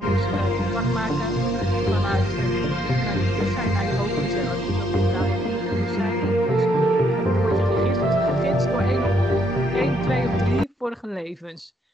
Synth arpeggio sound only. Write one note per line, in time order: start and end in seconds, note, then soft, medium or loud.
0.07 0.29 G2 medium
0.33 0.47 G2 loud
0.59 0.67 G2 medium
0.84 1.06 C3 medium
1.10 1.24 D3 medium
1.36 1.50 C3 medium
1.61 1.83 G2 medium
1.87 2.01 G2 loud
2.12 2.21 G2 medium
2.38 2.60 C3 medium
2.64 2.78 D3 medium
2.89 3.04 C3 medium
3.15 3.36 G2 medium
3.41 3.55 G2 medium
3.66 3.75 G2 medium
3.92 4.13 C3 medium
4.17 4.32 D3 medium
4.43 4.57 C3 medium
4.68 4.90 G2 medium
4.94 5.09 G2 loud
5.20 5.29 G2 medium
5.45 5.60 A#3 medium
5.71 5.80 G2 medium
5.97 6.06 G2 medium
6.23 6.31 G2 medium
6.48 6.70 C3 medium
6.74 6.88 D3 medium
7.00 7.14 C3 medium
7.25 7.47 G2 medium
7.51 7.65 G2 medium
7.76 7.85 G2 medium
8.02 8.24 C3 medium
8.28 8.42 D3 medium
8.53 8.68 C3 medium
8.79 9.00 G2 medium
9.04 9.19 G2 loud
9.30 9.39 G2 medium
9.56 9.77 C3 medium
9.81 9.96 D3 medium
10.07 10.21 C3 medium
10.33 10.54 G2 medium
10.58 10.63 G2 medium